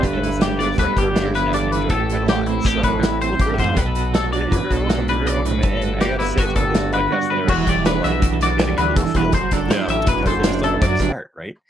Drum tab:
CC |----------|----------|----------|----------|
HH |xxxxxxxxxx|xxxxxxxxxx|xxxxxxxxxx|xxxxxxxx--|
SD |--ooo-oo--|--o-o-o---|--o---o---|--oo--o---|
BD |o---oo----|o---oo--oo|o---oo----|o---oo----|

CC |x---------|----------|
HH |-xxxxxxxxx|xxxxxxxxxx|
SD |--oo-oo---|-oo---o-oo|
BD |oo--o---oo|oo--oo--oo|